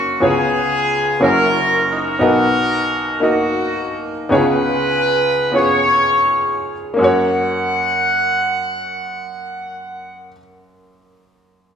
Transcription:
Already playing: upright piano F#1 F#2 F#3 A#3 C#4 F4 F#4 C#5 F5, horn section A#3 C#4 F#4
0.20 upright piano C#2 C#3 B3 C#4 F4 G#4 C#5, horn section B3 F4 G#4
1.20 upright piano F#1 F#2 A#3 C#4 E4 F#4 C#5, horn section C#4 E4 A#4
1.89 horn section D#4 F#4 A#4
2.19 upright piano B1 B2 B3 D#4 F#4 A#4 D#5
3.20 upright piano A#3 D#4 F#4 A#4 D#5, horn section A#3 D#4 F#4
4.29 upright piano C#2 C#3 B3 C#4 D#4 G#4 C#5, horn section F4 G#4 B4
4.37 upright piano F4
5.52 upright piano B3 C#4 F4 G#4 C#5, horn section F4 G#4 C#5
6.94 upright piano A#3 C#4
6.99 upright piano F#2 F#4, horn section F#5
7.04 upright piano C#5

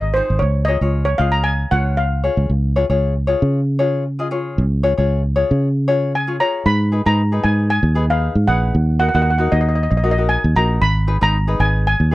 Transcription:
Already playing: fingered electric bass G#1
0.01 steel pan D#5
0.14 ukulele D#4 G#4 C5, steel pan C5
0.30 fingered electric bass G#1
0.39 fingered electric bass C#2, steel pan C#5
0.65 ukulele C#5, steel pan D#5
0.69 ukulele F4 G#4
0.81 fingered electric bass C#2, ukulele F4 G#4 C#5
1.05 steel pan C#5
1.18 fingered electric bass C#2, ukulele F4 G#4 D#5, steel pan F5
1.32 steel pan A#5
1.44 steel pan G#5
1.71 fingered electric bass C#2, ukulele F4 G#4 C#5, steel pan F#5
1.97 steel pan F5
2.24 ukulele F4 G#4 C#5
2.37 fingered electric bass C#2
2.50 fingered electric bass C#2
2.76 ukulele F4 G#4 C#5
2.90 fingered electric bass C#2, ukulele F4 G#4 C#5
3.27 ukulele F4 G#4 C#5
3.42 fingered electric bass C#3
3.79 ukulele F4 G#4 C#5
4.19 ukulele F4 G#4 D#5
4.31 ukulele F4 G#4 C#5
4.58 fingered electric bass C#2
4.83 ukulele F4 G#4 C#5
4.97 fingered electric bass C#2, ukulele F4 G#4 C#5
5.36 ukulele F4 G#4 C#5
5.51 fingered electric bass C#3
5.88 ukulele F4 G#4 C#5
6.15 steel pan G#5
6.27 ukulele F4 G#4 C#5
6.40 ukulele F4 G#4 C#5, steel pan A#5
6.66 fingered electric bass G#2, steel pan B5
6.92 ukulele D#4 G#4 B4
7.06 fingered electric bass G#2, ukulele D#4 G#4 B4, steel pan A#5
7.32 ukulele D#4 G#4 B4
7.44 fingered electric bass G#2, steel pan G#5
7.70 steel pan G#5
7.83 fingered electric bass D#2
7.95 ukulele D#4 G#4 B4
8.10 ukulele D#4 G#4 B4, steel pan F5
8.35 fingered electric bass G#2
8.48 fingered electric bass A#1, ukulele D#4 G#4 B4, steel pan F#5
8.75 fingered electric bass D#2
8.99 ukulele D#4 F#4 A#4, steel pan F#5
9.09 steel pan F#5
9.14 fingered electric bass D#2, ukulele D#4 F#4 A#4, steel pan F#5
9.22 steel pan F#5
9.30 steel pan F#5
9.38 ukulele D#4 F#4 A#4, steel pan F#5
9.52 fingered electric bass D#2, steel pan D#5
9.61 steel pan D#5
9.69 steel pan D#5
9.75 steel pan D#5
9.83 steel pan D#5
9.91 fingered electric bass A#1, steel pan D#5
9.97 steel pan D#5
10.04 ukulele D#4 F#4 A#4, steel pan D#5
10.11 steel pan D#5
10.17 ukulele D#4 F#4 A#4
10.29 steel pan G#5
10.44 fingered electric bass D#2
10.56 fingered electric bass A#1, ukulele D#4 F#4 A#4, steel pan A#5
10.82 fingered electric bass G#1, steel pan B5
11.07 ukulele D#4 G#4 B4
11.21 fingered electric bass G#1, ukulele D#4 G#4 B4, steel pan A#5
11.47 ukulele D#4 G#4 B4
11.60 fingered electric bass G#1, steel pan G#5
11.87 steel pan G#5
12.00 fingered electric bass D#2

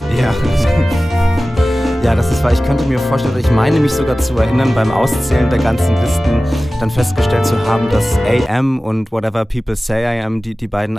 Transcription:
Already playing: fingered electric bass D2, grand piano D3
0.00 saxophone section F4 G4 B4
0.17 fingered electric bass B1, grand piano G3 D4 F4 B4, closed hi-hat
0.44 fingered electric bass D2, saxophone section D5, kick, snare, closed hi-hat
0.63 fingered electric bass F2, grand piano A#3 D4 F4 D5, saxophone section F4 C5, kick, closed hi-hat
0.91 fingered electric bass E2, saxophone section D4 F4 A#4, snare, closed hi-hat
1.10 fingered electric bass F2, grand piano A#3 D4 F4 F5, closed hi-hat
1.37 fingered electric bass A#1, saxophone section A4, snare, closed hi-hat
1.56 fingered electric bass C2, grand piano C3 A3 C4 F4 C5, saxophone section C4 F4 A4, kick, closed hi-hat
1.85 snare, closed hi-hat
2.03 fingered electric bass E2, grand piano A3 C4 F4 G4, saxophone section F4 A4 C5, kick, closed hi-hat
2.31 fingered electric bass D2, kick, snare, closed hi-hat
2.50 fingered electric bass C2, grand piano C3 A#3 E4 G4 C5, kick, closed hi-hat
2.78 snare, closed hi-hat
2.97 fingered electric bass A#1, grand piano A#3 E4 G4 C5, closed hi-hat
3.25 fingered electric bass G1, snare, closed hi-hat
3.44 fingered electric bass A1, grand piano A2 A3 E4 G4 C5, saxophone section C4 E4 A4, kick, closed hi-hat
3.71 snare, closed hi-hat
3.91 fingered electric bass C2, grand piano A3 E4 G4 C5, closed hi-hat
4.18 saxophone section C5, kick, snare, closed hi-hat
4.37 fingered electric bass A1, grand piano A2 A#3 G4 A4 C#5, saxophone section A#3 C#4 G4, kick, closed hi-hat
4.65 snare, closed hi-hat
4.84 fingered electric bass A#1, grand piano A#3 G4 A4 C#5, saxophone section G4, closed hi-hat
5.12 fingered electric bass C#2, saxophone section C4 F4 A4, snare, closed hi-hat
5.31 fingered electric bass D2, grand piano D3 C4 F4 A4 D5, kick, closed hi-hat
5.59 saxophone section C5, snare, closed hi-hat
5.78 fingered electric bass F2, grand piano C4 F4 A4 E5, saxophone section F4 A4 D5, closed hi-hat
6.05 fingered electric bass E2, kick, snare, closed hi-hat
6.24 fingered electric bass D2, grand piano D3 C4 D#4 F#4 D5, kick, closed hi-hat
6.52 snare, closed hi-hat
6.71 fingered electric bass A#1, grand piano A5, closed hi-hat
6.98 fingered electric bass F#1, grand piano F#5, snare, closed hi-hat
7.17 fingered electric bass G1, grand piano G2 A#3 F4 G4 D5, saxophone section D4 F4 A4, kick, closed hi-hat
7.46 snare, closed hi-hat
7.64 fingered electric bass A#1, grand piano A#3 F4 G4 D5, closed hi-hat
7.91 fingered electric bass A1, saxophone section D4 F4 B4, kick, snare, closed hi-hat
8.11 fingered electric bass G1, grand piano G2 A3 F4 G4 B4, kick, closed hi-hat
8.39 fingered electric bass D2, snare, closed hi-hat

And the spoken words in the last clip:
Ja. ja, das ist wahr. Ich könnte mir vorstellen, oder ich meine mich sogar zu erinnern, beim Auszählen der ganzen Listen dann festgestellt zu haben, dass AM und Whatever People Say I Am, die, die beiden